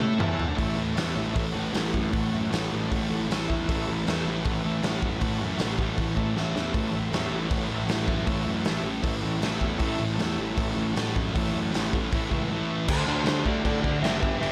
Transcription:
0.00 A2 A3 A4 E5, high tom
0.18 E2 E3 E4 A4 C#5 E5 A5, mid tom
0.39 floor tom
0.48 D2 D3 D4
0.55 A1 A2 E3 A3 A4 C#5 E5, kick, open hi-hat
0.76 A1 E3 A3
0.94 E2 A2 E3 A4 C#5 E5, open hi-hat
0.98 A3, snare
1.16 A1 E3 A3
1.31 A4 C#5 E5
1.35 A1 A2 E3, kick, open hi-hat
1.39 A3
1.51 A3 A4 C#5 F#5
1.56 A1 E3
1.70 A2 A4 C#5 F#5
1.74 A1 E3 A3, snare, open hi-hat
1.94 F#2, kick
2.09 A1 A2 E3 A4 C#5 F#5, open hi-hat
2.13 A3, kick
2.31 F#2 A3
2.36 E3
2.48 A1 A2 A4 C#5 F#5
2.53 E3 A3, snare, open hi-hat
2.71 A1 A3
2.75 E3
2.89 A1 A2 E3 A4 C#5 F#5, kick, open hi-hat
2.95 A3
3.10 A1 A3 A4 C#5 F#5
3.14 E3
3.28 A1 A2 E3 A4, open hi-hat
3.32 A3 C#5 E5, snare
3.49 E2, kick
3.67 A1 A2 E3 A4 C#5 E5, kick, open hi-hat
3.71 A3
3.87 A1 E3 A3
4.06 E2 A2 E3 A3 A4 C#5 E5, snare, open hi-hat
4.25 A1 A3
4.30 E3
4.44 A1 A2 E3 A3 A4 C#5 F#5, kick, open hi-hat
4.64 A1 E3 A3 A4 C#5 E5
4.83 A1 A2 E3 A4 C#5 F#5, snare, open hi-hat
4.87 A3
5.02 F#2, kick
5.18 A1 A2 A4 C#5 F#5, kick, open hi-hat
5.23 E3 A3
5.41 F#2 E3 A3
5.57 A1 A2 A4 C#5 F#5, snare, open hi-hat
5.63 E3 A3
5.70 snare
5.78 A1 A3, kick
5.82 E3
5.93 A1 A4 C#5 F#5
5.97 A2 E3, kick, open hi-hat
6.02 A3
6.15 A1 A3 A4 C#5 E5 A5, kick
6.20 E3
6.36 A1 A2 E3 A4 C#5 E5 F#5, snare
6.40 A3
6.51 E5
6.55 E2, snare
6.72 A1 A2 A4 C#5 E5, kick, open hi-hat
6.76 E3 A3
6.91 A1 A3
6.96 E3
7.11 E2 A2 E3 A3 A4 C#5 E5, snare, open hi-hat
7.29 A1 A3
7.33 E3
7.49 A1 A2 E3 A4 C#5 F#5, kick, open hi-hat
7.53 A3
7.69 A1 E3 A3 A4 C#5
7.73 E5
7.86 A1 A2 A4 C#5 F#5, open hi-hat
7.90 E3 A3, snare
8.07 F#2, kick
8.24 A1 A2 A4 C#5 E5, kick, open hi-hat
8.28 E3 A3
8.46 F#2 E3 A3
8.63 A1 A2 E3 A4 C#5 E5, snare, open hi-hat
8.69 A3
8.82 A1 A3
8.88 E3
9.02 A1 A2 E3 A4 C#5 E5, kick, open hi-hat
9.07 A3
9.22 A1 A3 A4 C#5 E5
9.26 E3
9.41 A1 A2 E3 A4 C#5 E5, snare, open hi-hat
9.46 A3
9.60 E2, kick
9.77 A1 A2 A4 C#5 E5, kick, open hi-hat
9.81 E3 A3
9.98 A1 A3
10.02 E3
10.13 A4 C#5 E5
10.19 E2 A2 E3 A3, snare, open hi-hat
10.38 A1 E3 A3
10.53 A2 A4 C#5 E5
10.57 A1 E3 A3, kick, open hi-hat
10.72 A3 A4 C#5 E5
10.77 A1 E3
10.91 A2 A4 C#5 F#5
10.96 A1 E3 A3, snare, open hi-hat
11.08 snare
11.16 F#2, kick
11.35 A1 A2 E3 A3 A4 C#5 E5, kick, open hi-hat
11.53 F#2 A3
11.57 E3
11.73 A1 A2 E3 A3 A4 C#5 F#5, snare, open hi-hat
11.93 A1 A3, kick
11.97 E3
12.11 A1 A2 E3 A3 A4 C#5 E5, kick, open hi-hat
12.31 C#2 E3 A3 A4 C#5 E5, kick
12.50 A2 E3 A3 A4 C#5 E5
12.88 D2 D3 A3 D4 F#4 A4 C5 D5, kick, crash
13.05 D2 D3 A3 D4 A4 C5
13.24 D2 D3 A3 D4 A4 C5, snare, crash
13.30 F#4 A4 C#5
13.45 D2 D3 A3 D4 A4 D5, kick
13.63 A2 D3 A3 D4 F#4 A4 D5, kick, crash
13.83 D2 D3 A3 D4 A4 D5, kick
14.02 F#1 D3 A3 D4 F#4 C5 D5 E5, snare, crash
14.06 A4
14.20 G1 G2 D3 G3 G4 B4 E5, kick
14.24 D5
14.41 G1 G2 D3 G3 B4 E5, crash

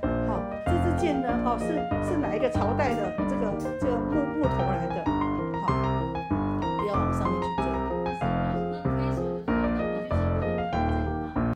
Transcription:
0.03 A#1 A#2 C5
0.35 G3 A#3 G4 D5
0.52 D#5
0.66 F1 F2 F5
0.84 F5
0.98 F3 A#3 G#4 G5
1.14 F5
1.29 A#1 A#2 D5
1.61 F3 A#3 G#4 D#5
1.77 F5
1.91 G1 G2 D#5
2.08 D5
2.23 D#3 A#3 G4 D#5
2.40 D#5
2.55 G1 G2 G5
2.86 D#3 A#3 G4 F5
3.04 D#5
3.18 G1 G2 D5
3.50 D#3 A#3 G4
3.65 C5
3.82 G1 G2
4.12 D#3 A#3 G4 A#4
4.43 C2 C3 A#5
4.59 G5
4.74 E3 C4 A#4
4.90 G#5
5.06 G1 G2 A#5
5.21 C6
5.38 E3 C4 A#4
5.54 A#5
5.68 C2 C3 C6
5.84 A#5
6.00 E3 C4 A#4
6.15 G#5
6.31 G1 G2
6.62 E3 C4 A#4 A#5
6.79 C6
6.94 F1 F2 D6
7.25 F3 C4 G#4 C6
7.42 A#5
7.58 C2 C3 G#5
7.74 A#5
7.90 F3 C4 G#4
8.06 G#5
8.21 F1 F2 F5
8.53 F3 C4 G#4
8.85 C2 C3
9.17 F3 C4 G#4
9.48 A#1 A#2 A#4
9.64 D5
9.79 F3 A#3 G#4 D#5
10.11 F1 F2 D5
10.42 F3 A#3 G#4 D#5
10.58 F5
10.73 D#1 D#2 G5
10.89 G5
11.06 D#3 A#3 G4
11.36 A#1 A#2

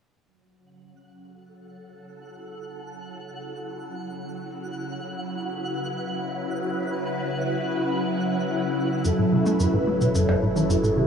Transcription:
0.24 F#3 F#5
0.56 C#3
1.18 A4
1.87 E4
5.39 B4
9.05 F#1 F#2 A4 E5, cabasa
9.19 A2
9.32 C#3
9.44 A3 A4, cabasa
9.59 F#2 B4, cabasa
9.73 A2
9.87 A3
10.01 B2, cabasa
10.14 F#2 A4, cabasa
10.28 F#2, percussion blips
10.42 A2
10.56 E3, cabasa
10.69 F#2, cabasa
10.83 A2, cabasa
10.97 C#3 G4

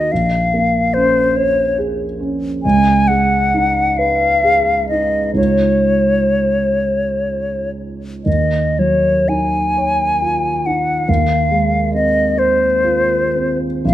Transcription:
Already playing: D#4 F#4 A#4 D#5
0.12 A#1 F5
0.54 A#3
0.94 C#4 C5
1.36 C5 C#5
1.78 G#4
2.20 C#4
2.63 C#2 G#5
3.08 G#3 F#5
3.54 D#4
3.98 B4 F5
4.44 G#4
4.89 D#4 D#5
5.33 C#2 G#3 D#4 F4 C#5
5.38 C#5
8.25 D#2 D#5
8.79 F#3 C#5
9.29 D#4 G#5
9.77 C#5
10.22 F4
10.66 D#4 F#5
11.08 D#2 F5
11.51 G#3
11.94 C4 D#5
12.38 C5
12.84 F4
13.35 C4
13.85 A#1 F5

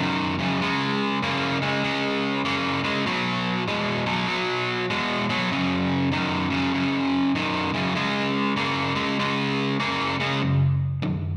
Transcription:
0.00 F#2 D#3
0.39 F#2 C#3
0.61 C#3 G#3
1.23 C#3 A#3
1.62 C#3 G#3
1.84 C#3 G#3
2.45 C#3 A#3
2.84 C#3 G#3
3.06 B2 F#3
3.68 B2 G#3
4.06 B2 F#3
4.28 B2 F#3
4.90 B2 G#3
5.29 B2 F#3
5.52 F#2 C#3
6.12 F#2 D#3
6.50 F#2 C#3
6.73 F#2 C#3
7.35 F#2 D#3
7.74 F#2 C#3
7.95 C#3 G#3
8.56 C#3 A#3
8.95 C#3 G#3
9.19 C#3 G#3
9.80 C#3 A#3
10.20 C#3 G#3
10.42 F#2 C#3
11.02 F#2 D#3

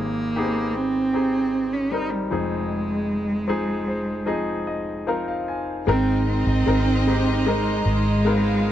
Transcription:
Already playing: G#1 G#2 C4 D#4 G4 G#4
0.00 A#3
0.36 B3 D#4 G4 G#4
0.43 C4
0.75 C4
1.13 C4 D#4 G4 G#4
1.73 C#4
1.91 G3 C4 D#4 A#4
2.13 G3
2.30 F1 F2 F3 G#3 C4 D#4 G#4
3.48 F3 C4 D#4 G#4
3.88 C5
4.26 F3 C4 D#4 G#4 D#5
4.67 D#5
5.07 F3 C4 D#4 A#4 F5
5.28 F5
5.48 G#5
5.87 G#1 G#2 G#3 C4 D#4 A#4 D#5 A#5 C6
6.29 C4
6.47 G#1
6.66 G#1 G#3 C4 D#4 A#4
7.07 G#3 C4 D#4 G4
7.46 G#3 C4 D#4 A#4
7.86 G#1 G#3
8.25 G#3 B3 D#4 F4 A#4 F5
8.32 C4

